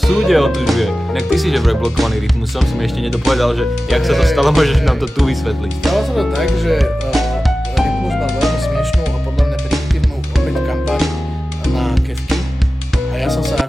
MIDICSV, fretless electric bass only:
0, 0, Header, 1, 3, 480
1, 0, Start_track
1, 0, Tempo, 645161
1, 24, Time_signature, 4, 2, 24, 8
1, 10127, End_track
2, 0, Start_track
2, 0, Title_t, "Fretless electric bass"
2, 0, Program_c, 0, 35
2, 22, Note_on_c, 0, 37, 110
2, 479, Note_off_c, 0, 37, 0
2, 504, Note_on_c, 0, 41, 92
2, 960, Note_off_c, 0, 41, 0
2, 985, Note_on_c, 0, 39, 90
2, 1440, Note_off_c, 0, 39, 0
2, 1463, Note_on_c, 0, 36, 86
2, 1919, Note_off_c, 0, 36, 0
2, 1942, Note_on_c, 0, 35, 112
2, 2399, Note_off_c, 0, 35, 0
2, 2422, Note_on_c, 0, 34, 91
2, 2879, Note_off_c, 0, 34, 0
2, 2901, Note_on_c, 0, 35, 89
2, 3358, Note_off_c, 0, 35, 0
2, 3383, Note_on_c, 0, 34, 91
2, 3751, Note_off_c, 0, 34, 0
2, 3864, Note_on_c, 0, 38, 119
2, 4320, Note_off_c, 0, 38, 0
2, 4341, Note_on_c, 0, 37, 101
2, 4799, Note_off_c, 0, 37, 0
2, 4820, Note_on_c, 0, 33, 90
2, 5278, Note_off_c, 0, 33, 0
2, 5305, Note_on_c, 0, 33, 82
2, 5760, Note_off_c, 0, 33, 0
2, 5781, Note_on_c, 0, 32, 113
2, 6239, Note_off_c, 0, 32, 0
2, 6267, Note_on_c, 0, 34, 99
2, 6633, Note_off_c, 0, 34, 0
2, 6744, Note_on_c, 0, 36, 90
2, 7200, Note_off_c, 0, 36, 0
2, 7223, Note_on_c, 0, 38, 85
2, 7680, Note_off_c, 0, 38, 0
2, 7704, Note_on_c, 0, 37, 108
2, 8160, Note_off_c, 0, 37, 0
2, 8184, Note_on_c, 0, 39, 95
2, 8640, Note_off_c, 0, 39, 0
2, 8663, Note_on_c, 0, 36, 93
2, 9119, Note_off_c, 0, 36, 0
2, 9145, Note_on_c, 0, 36, 82
2, 9600, Note_off_c, 0, 36, 0
2, 9623, Note_on_c, 0, 35, 121
2, 10080, Note_off_c, 0, 35, 0
2, 10127, End_track
3, 0, Start_track
3, 0, Title_t, "Muted fretless electric bass strokes"
3, 3771, Note_on_c, 9, 29, 50
3, 3846, Note_off_c, 9, 29, 0
3, 6651, Note_on_c, 9, 29, 46
3, 6726, Note_off_c, 9, 29, 0
3, 10127, End_track
0, 0, End_of_file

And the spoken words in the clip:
súde otužuje. Inak ty si že vraj blokovaný Rytmusom, si mi ešte nedopovedal, že jak hey, sa to stalo, môžeš hey. nám to tu vysvetliť. Stalo sa to tak, že uh, Rytmus má veľmi smiešnú a podľa mňa primitívnu opäť kampaň na kevky. A ja som sa